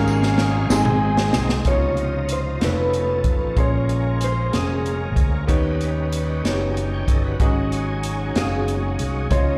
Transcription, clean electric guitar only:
0.72 G#4
1.68 C#5
2.33 C5
2.64 B4
3.60 C#5
4.24 C5
4.54 G#4
8.38 G#4
9.32 C#5

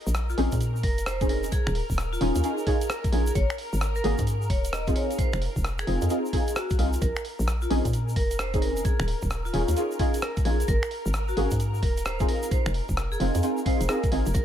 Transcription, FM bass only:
0.07 A#1
0.38 A#1
0.52 A#2
0.83 F1
1.67 D#1
1.90 D#1
2.21 D#1
2.35 D#2
3.12 A#1
3.35 G#1
3.73 G#1
4.04 G#1
4.19 G#2
4.50 D#1
5.33 F1
5.56 F1
5.87 F1
6.02 F2
6.79 C2
7.02 A#1
7.39 A#1
7.70 A#1
7.85 A#2
8.16 F1
9.00 D#1
9.23 D#1
9.54 D#1
9.68 D#2
10.45 A#1
10.68 G#1
11.06 G#1
11.37 G#1
11.52 G#2
11.83 D#1
12.66 F1
12.89 F1
13.20 F1
13.35 F2
13.81 F1
14.12 G#1
14.26 F1
14.35 A#1

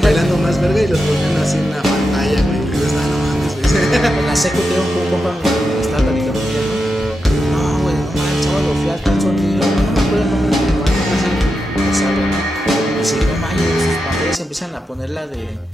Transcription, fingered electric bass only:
0.03 G1
0.93 G1
1.84 C2
2.74 D2
3.64 D2
4.54 F2
5.44 A2
5.99 C3
6.34 A2
7.25 D2
8.14 D2
9.06 G2
9.97 B1
10.86 C2
11.76 G2
12.66 A2
13.56 E2
14.11 F1

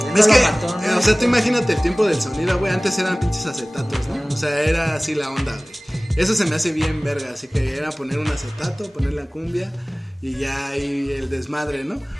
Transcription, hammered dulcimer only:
Already playing: D#3 A#3 C4 D4 F4 G4
0.16 G4
0.32 D#3 G4
0.53 D4
0.69 G4
0.90 D4
1.06 A#3
1.25 G4
1.41 D4
1.61 G4
1.77 D#3 G4
1.97 D4
2.13 G4
2.34 D4
2.50 A#3
2.70 G4
2.86 D4
3.06 G4

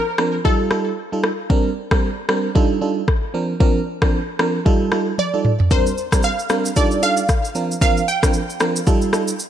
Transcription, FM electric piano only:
0.18 F3 C4 D4 A#4
0.44 G3 D#4 F4 A4
0.71 G3 D#4 F4 A4
1.12 G3 D#4 F4 A4
1.50 G3 C4 D4 A#4
1.91 G3 C4 D4 A#4
2.29 G3 C4 D4 A#4
2.55 G3 D4 D#4 F4 A4
2.81 G3 D4 D#4 F4 A4
3.34 F3 C4 D4 A#4
3.60 F3 C4 D4 A#4
4.02 F3 C4 D4 A#4
4.39 F3 C4 D4 A#4
4.65 G3 D#4 F4 A4
4.92 G3 D#4 F4 A4
5.33 G3 D#4 F4 A4
5.71 G3 C4 D4 A#4
6.12 G3 C4 D4 A#4
6.50 G3 C4 D4 A#4
6.76 G3 D4 D#4 F4 A4
7.02 G3 D4 D#4 F4 A4
7.55 F3 C4 D4 A#4
7.81 F3 C4 D4 A#4
8.23 F3 C4 D4 A#4
8.60 F3 C4 D4 A#4
8.87 G3 D#4 F4 A4
9.13 G3 D#4 F4 A4

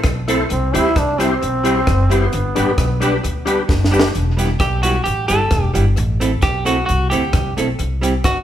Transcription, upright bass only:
0.05 B1
0.51 C2
0.75 D2
0.97 C2
1.43 B1
1.88 F#1
2.34 G1
2.56 A1
2.78 B1
3.24 D2
3.70 F#1
4.15 E1
4.60 B1
5.06 A1
5.30 G1
5.52 E1
5.76 G1
5.98 A1
6.43 B1
6.89 C2
7.13 D2
7.34 C2
7.58 B1
7.80 C2
8.25 G1

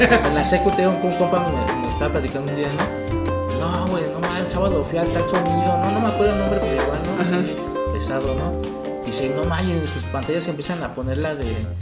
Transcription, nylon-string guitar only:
0.09 F4
0.56 D4
0.88 D4
1.20 F4
1.36 C5
1.68 E4
2.00 F4
2.47 D4
2.80 D4
3.11 E4
3.28 C5
3.60 E4
3.91 E4
4.39 D4
4.71 D4
5.02 E4
5.19 C5
5.51 E4
5.83 E4
6.30 D5
6.62 A4
6.78 A4
6.94 D4
7.11 E4
7.26 D4
7.58 F4
7.75 C5
8.07 E4
8.38 F4
8.85 D4
9.18 D4

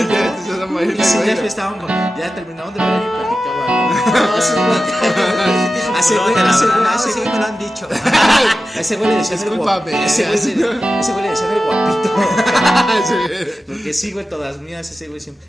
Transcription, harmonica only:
Already playing: A4
2.79 D4 F#4 A4
3.24 B4
4.13 D#5
5.01 G4 C5 D#5
5.90 B4
6.35 E5
10.82 G4
11.27 A4
12.17 B4
13.08 B4

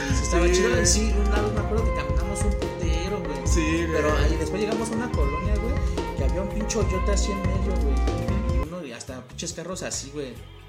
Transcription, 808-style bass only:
0.10 A#1
0.73 A#1
0.84 A#1
1.36 A#2
1.57 A#1
1.78 F1
2.09 F1
2.41 F1
2.83 F1
3.46 D#2
4.09 C#2
4.19 D#2
5.14 F1
5.45 F1
5.66 F2
5.77 F1
6.19 F1
6.50 G#1
6.66 F1
6.81 A#1
7.44 A#1
7.55 A#1
8.07 A#2
8.28 A#1
8.49 F1

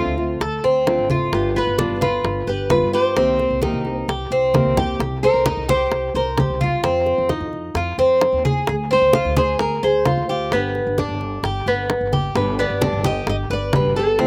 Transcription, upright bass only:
0.06 D2
0.40 D2
0.64 D2
0.98 G#1
1.32 G1
1.67 G1
1.90 G1
2.24 G1
2.47 G1
2.82 G2
3.16 C2
3.50 C2
3.74 C2
4.08 C2
4.30 C2
4.65 C2
5.00 C2
5.34 C2
5.57 C2
5.92 C2
6.14 C2
6.50 C2
6.84 F2
7.18 F2
7.40 F2
7.74 F2
7.98 F2
8.33 D#2
8.68 D2
9.02 D2
9.25 D2
9.60 D2
9.83 D2
10.17 D2
10.52 G1
10.87 G1
11.09 G1
11.43 G1
11.66 G1
12.01 G1
12.35 G1
12.70 G1
12.93 G1
13.27 G1
13.50 G1
13.85 G1
14.19 D2

